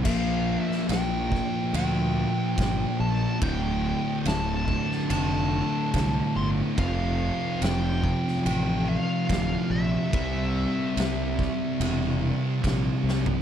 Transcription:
0.04 A#1 A#2 F3 A#3 F5, kick, crash
0.60 E5
0.71 snare
0.89 A#1 G5, snare, ride bell
1.30 A#2 F3 A#3, kick
1.35 snare
1.73 D2 G5, ride bell
2.56 G1 A#2 F3 A#3, kick, ride bell
2.61 snare
2.99 A#1 A5
3.40 D1 D2 A2 D3 G5, kick, ride bell
4.25 D1 A5, snare, ride bell
4.67 D2 A2 D3, kick
4.91 snare
5.10 F1 A5, ride bell
5.92 C2 D2 A2 D3, kick, ride bell
5.96 snare
6.35 G1 C6
6.76 F1 F2 C3 F3 F5, kick, ride bell
7.61 F1 G5, snare, ride bell
8.02 F2 C3 F3, kick
8.28 snare
8.45 A1 G5, ride bell
8.88 F5
9.27 D1 F2 C3 F3, kick, ride bell
9.32 snare
9.70 A#1 E5
10.11 C2 C3 G3, kick, ride bell
10.15 C4
10.96 C2, snare, ride bell
11.36 C3 G3 C4, kick
11.42 snare
11.80 E1, ride bell
12.61 A#1 C3 G3 C4, kick, ride bell
12.67 snare
13.03 C2
13.09 snare
13.26 floor tom

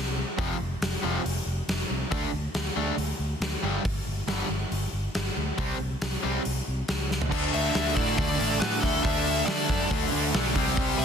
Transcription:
Already playing: C2
0.37 F1 F2 C3 F3, kick, open hi-hat
0.60 F1
0.81 F1, snare, open hi-hat
1.03 F1 F2 C3 F3
1.25 F1, open hi-hat
1.46 F1
1.68 F1, snare, open hi-hat
1.90 C2
2.11 D2 D3 A3 D4, kick, open hi-hat
2.32 D2
2.55 D2, snare, open hi-hat
2.76 D2 D3 A3 D4
2.97 D2, open hi-hat
3.19 D2
3.40 D2, snare, open hi-hat
3.63 G1 G2 D3 G3
3.85 G1, kick, open hi-hat
4.07 G1
4.27 G1 G2 D3 G3, snare, open hi-hat
4.49 G1
4.71 G1, open hi-hat
4.92 G1
5.15 G1, snare, open hi-hat
5.36 D2
5.58 C2 C3 G3 C4, kick, open hi-hat
5.80 C2
6.02 C2, snare, open hi-hat
6.23 C2 C3 G3 C4
6.45 C2, open hi-hat
6.68 C2
6.88 C#2, snare, open hi-hat
7.11 snare
7.22 floor tom
7.30 D2 D3 A3 D4 A4 E5, kick, crash
7.52 D2 A4 E5, open hi-hat
7.75 D2, snare, open hi-hat
7.95 A2 D3 A3 D4 A4 D5, kick, open hi-hat
8.17 D2 A4 D5, kick, open hi-hat
8.38 A1 D3 A3 D4, open hi-hat
8.60 A2 D3 A3 D4 F#4 B4, snare, open hi-hat
8.81 D2 A3 D4 E4 A4, kick, snare, open hi-hat
8.85 D3
9.02 D2 D3 A3 D4 A4 E5, kick, open hi-hat
9.27 open hi-hat
9.46 D3 A4 D5, snare, open hi-hat
9.68 F#2 D3 A3 D4, kick, open hi-hat
9.91 D2, kick, open hi-hat
10.12 D2 D3 A3 D4, open hi-hat
10.33 B1 D3 A3 D4, snare, open hi-hat
10.55 C2 C3 G3 C4 G4 D5, kick, open hi-hat
10.67 snare
10.77 C2, kick, open hi-hat
10.97 C2 C5 E5, open hi-hat

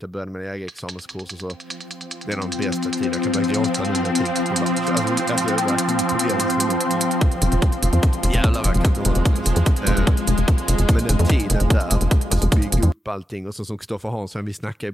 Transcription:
0.68 F3 C4, closed hi-hat
0.78 F5, closed hi-hat
0.89 closed hi-hat
0.99 closed hi-hat
1.09 closed hi-hat
1.19 closed hi-hat
1.28 F4, closed hi-hat
1.32 C6
1.40 closed hi-hat
1.50 closed hi-hat
1.60 closed hi-hat
1.70 closed hi-hat
1.81 closed hi-hat
1.91 closed hi-hat
2.01 closed hi-hat
2.11 closed hi-hat
2.21 closed hi-hat
2.32 closed hi-hat
2.42 closed hi-hat
2.52 closed hi-hat
2.62 closed hi-hat
2.72 closed hi-hat
2.83 closed hi-hat
2.93 closed hi-hat
3.03 closed hi-hat
3.13 closed hi-hat
3.23 closed hi-hat
3.34 closed hi-hat
3.44 closed hi-hat
3.54 closed hi-hat
3.64 closed hi-hat
3.74 closed hi-hat
3.85 closed hi-hat
3.95 closed hi-hat
4.05 closed hi-hat
4.15 closed hi-hat
4.25 closed hi-hat
4.36 closed hi-hat
4.46 closed hi-hat
4.56 closed hi-hat
4.66 closed hi-hat
4.76 closed hi-hat
4.87 closed hi-hat
4.97 closed hi-hat
5.07 closed hi-hat
5.17 closed hi-hat
5.27 closed hi-hat
5.38 closed hi-hat
5.48 closed hi-hat
5.58 closed hi-hat
5.68 closed hi-hat
5.78 closed hi-hat
5.89 closed hi-hat
5.99 closed hi-hat
6.09 closed hi-hat
6.19 closed hi-hat
6.29 closed hi-hat
6.40 closed hi-hat
6.50 closed hi-hat
6.60 closed hi-hat
6.70 closed hi-hat
6.80 closed hi-hat
6.91 closed hi-hat
7.01 closed hi-hat
7.11 closed hi-hat
7.21 G#3, kick, closed hi-hat
7.32 closed hi-hat
7.42 F1, closed hi-hat
7.52 F1, closed hi-hat
7.62 kick, closed hi-hat
7.72 closed hi-hat
7.83 F1, closed hi-hat
7.93 F2, closed hi-hat
8.03 kick, closed hi-hat
8.13 closed hi-hat
8.23 F1, closed hi-hat
8.34 F1, closed hi-hat
8.44 kick, closed hi-hat
8.54 closed hi-hat
8.64 F1, closed hi-hat
8.74 F1, closed hi-hat
8.85 kick, closed hi-hat
8.95 closed hi-hat
9.05 F1, closed hi-hat
9.15 F1, closed hi-hat
9.25 kick, closed hi-hat
9.36 closed hi-hat
9.46 F1, closed hi-hat
9.56 F2, closed hi-hat
9.66 kick, closed hi-hat
9.76 closed hi-hat
9.87 F1, closed hi-hat
9.97 F1, closed hi-hat
10.07 kick, closed hi-hat
10.17 closed hi-hat
10.27 F1, closed hi-hat
10.38 F1, closed hi-hat
10.48 kick, closed hi-hat
10.58 closed hi-hat
10.68 F1, closed hi-hat
10.78 F1, closed hi-hat
10.89 kick, closed hi-hat
10.99 closed hi-hat
11.09 F1, closed hi-hat
11.19 F2, closed hi-hat
11.29 kick, closed hi-hat
11.40 closed hi-hat
11.50 F1, closed hi-hat
11.60 F1, closed hi-hat
11.70 kick, closed hi-hat
11.81 closed hi-hat
11.91 F1, closed hi-hat
12.01 F1, closed hi-hat
12.11 kick, closed hi-hat
12.21 closed hi-hat
12.32 F1, closed hi-hat
12.42 F1, closed hi-hat
12.52 kick, closed hi-hat
12.62 closed hi-hat
12.72 F1, closed hi-hat
12.83 F2, closed hi-hat

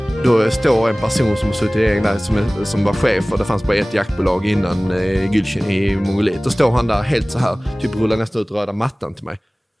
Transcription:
Already playing: C3 G4 D#5 D6
0.09 D#2 A#3, kick, closed hi-hat, tambourine
0.14 C4 D#4 A#4
0.19 G4 C5
0.25 C3 C4, snare, closed hi-hat, tambourine
0.45 C5
0.52 C2 C3 C4 D#4 G#4 C5 D#5 C6, kick, tambourine, crash
0.70 D#4, closed hi-hat, tambourine
0.74 C5
0.84 C4 D#4 G#4 C5
0.98 A#1 C4, closed hi-hat, tambourine
1.06 C2
1.15 E1 C4 D#4 G#4 C5, snare, closed hi-hat, tambourine
1.30 snare
1.41 F1 C4 D#4 F4 G#4 C5 G#5, kick, closed hi-hat, tambourine
1.59 F4, closed hi-hat, tambourine
1.87 F1 D#4, kick, closed hi-hat, tambourine
1.94 C4 F4 G#4 A#4
2.04 F2 G#3 F4 C5, snare, closed hi-hat, tambourine
2.29 C2 B2 C4 D#4 F4 G4 G#4 C5 D5, kick, closed hi-hat, tambourine
2.48 G1 G2 D4 G5 B5, kick, snare, tambourine
2.61 D4 G4 B4 D5
2.76 G1, snare, tambourine
2.85 snare
2.92 A#1 A#2 D4 F4 A#4 D5 A#5, snare, tambourine
3.20 A1, snare, tambourine
3.28 snare
3.35 A#1 A#2 A#3 D4 F4 A#4 D5, kick, closed hi-hat, tambourine
3.64 D2 A#3 D4 A#4, kick, closed hi-hat, tambourine
3.73 snare
3.81 A#2 D4 F4 A#4 D5, snare, closed hi-hat, tambourine
4.09 F2 C4 F4 C5, kick, snare, closed hi-hat, tambourine
4.17 F4 A#4 D5
4.26 A#3 A#4, kick, closed hi-hat, tambourine
4.53 D2 A#3 F4 A#4 D5, closed hi-hat, tambourine
4.70 G#1 D4, snare, closed hi-hat, tambourine
4.84 F4 A#4 D5
4.97 A1, closed hi-hat, tambourine
5.15 A#1 A#2 A#3 F4 A#4 F5, kick, closed hi-hat, tambourine
5.43 D2 D4, closed hi-hat, tambourine
5.53 snare
5.60 A#2 F4 A#4 D5, snare, closed hi-hat, tambourine
5.88 F2 F4 A#5, kick, closed hi-hat, tambourine
5.97 F4 A#4 C5
6.05 D4 G5, closed hi-hat, tambourine
6.31 D2 F4 A#4 F5, closed hi-hat, tambourine
6.49 A#1 D5, snare, closed hi-hat, tambourine
6.62 F4 A#4 D5
6.76 B1 A#3, kick, closed hi-hat, tambourine
6.93 C2 C3 C4 D#4 G4 C5, kick, closed hi-hat, tambourine
7.20 D#2 A#3, kick, closed hi-hat, tambourine
7.28 D#4 G4 A#4
7.38 C3, snare, closed hi-hat, tambourine
7.65 C2 C3 C4 D#4 G#4 C5, kick, snare, closed hi-hat, tambourine
7.82 D#4, closed hi-hat, tambourine
7.96 D#4 G#4 C5, closed hi-hat
8.09 C2 D#4, closed hi-hat, tambourine

